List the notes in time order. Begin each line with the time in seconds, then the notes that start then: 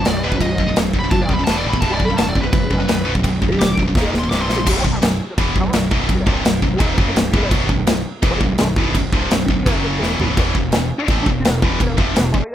0.05 B0 B1 F#2 D5, snare, crash
0.24 B0 B1 F#2 B2 B4
0.32 B1 F#2, kick
0.41 B0 B1 F#2 D#5, kick, crash
0.58 B0 B1 F#2, kick
0.68 B1 F#2
0.76 D#1 B1 F#2, snare, crash
0.93 B0 B1 F#2, kick
0.99 B5
1.03 B1 F#2
1.11 F#1 B1 F#2 A5, kick, crash
1.22 D5
1.29 D#1 B1 F#2, kick
1.33 B5
1.39 B1 F#2
1.44 E1 E2 A5, snare, crash
1.49 B2 E3
1.57 D5
1.65 A1 E2 B2 E3
1.69 B5
1.73 E2 B2, kick
1.81 B0 B1 F#2 B2 A5, kick, crash
1.92 D5
2.00 B0 B1 F#2, kick
2.05 B5
2.10 B1 F#2
2.17 D#1 B1 F#2 A5, snare, crash
2.29 D5
2.35 B0 B1 F#2, kick
2.42 B1 F#2 B4
2.53 F#1 B1 F#2, kick, crash
2.70 F#1 B1 F#2, kick
2.80 B1 F#2
2.88 B0 B1 F#2, snare, crash
3.05 B0 B1 F#2 B2
3.15 B1 F#2, kick
3.23 B0 B1 F#2, kick, crash
3.42 B0 B1 F#2, kick
3.52 B1 F#2
3.59 D#1 B1 F#2 D6, snare, crash
3.78 E1 B1 F#2, kick
3.88 B1 F#2
3.95 D#1 D#2 A#2 D#3, kick, snare
4.13 D#1 D#2 A#2, snare
4.19 C6
4.23 D#2 A#2
4.30 C1 C2 G2 C3 D6, snare
4.41 C6
4.48 A#1 C2 G2 C3, snare
4.58 C2 G2
4.66 B0 B1 F#2 B2, kick, crash
4.84 B0 B1 F#2, kick
5.02 B0 B1 F#2, snare, crash
5.38 E1 E2 B2 E3, kick, crash
5.55 B0 B1 F#2, kick
5.73 B0 B1 F#2, snare, crash
5.91 B0 B1 F#2 B2, kick
6.09 B0 B1 F#2, kick, crash
6.26 C1 C2 G2 C3, kick
6.44 B0 B1 F#2, snare, crash
6.62 B0 B1 F#2, kick
6.78 D#1 D#2 A#2 D#3, kick, crash
6.97 F#1 F#2 C#3 F#3, kick
7.16 B0 B1 F#2, snare, crash
7.33 B0 B1 F#2 B2, kick
7.51 B0 B1 F#2 B2, kick, crash
7.69 B0 B1 F#2, kick
7.87 B0 B1 F#2, snare, crash
8.23 E1 E2 B2 E3, kick, crash
8.41 B0 B1 F#2, kick
8.58 B0 B1 F#2, snare, crash
8.76 B0 B1 F#2 B2, kick
8.95 B0 B1 F#2, kick, crash
9.12 C1 C2 G2 C3, kick
9.31 B0 B1 F#2, snare, crash
9.48 B0 B1 F#2, kick
9.66 F#1 F#2 C#3 F#3, kick, crash
10.01 E1 E2 B2 E3, snare
10.19 B0 B1 F#2 B2, floor tom
10.37 E1 E2 B2 E3, kick, crash
10.55 E1 E2 B2, kick
10.72 E1 E2 B2, snare, crash
11.08 A1 A2 E3 A3, kick, crash
11.26 E1 E2 B2, kick
11.44 E1 E2 B2, snare, crash
11.62 E1 E2 B2 E3, kick
11.80 E1 E2 B2, kick, crash
11.97 F1 F2 C3 F3, kick
12.15 E1 E2 B2, snare, crash
12.34 E1 E2 B2, kick